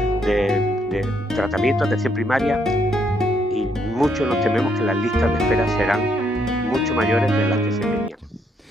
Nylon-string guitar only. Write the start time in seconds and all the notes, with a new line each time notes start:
Already playing: F#4
0.22 G#4
0.49 F#4
1.03 B3
1.30 D#4
1.57 F4
1.84 D#4
2.39 A#3
2.66 F#4
2.93 G#4
3.20 F#4
3.75 B3
4.03 D#4
4.31 F4
4.58 D#4
5.13 A#3
5.40 F#4
5.67 G#4
5.94 F#4
6.47 B3
6.74 D#4
7.01 F4
7.28 D#4
7.82 A#3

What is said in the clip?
de, de tratamiento, atención primaria, y muchos nos tememos que las listas de espera serán mucho mayores de las que se tenían.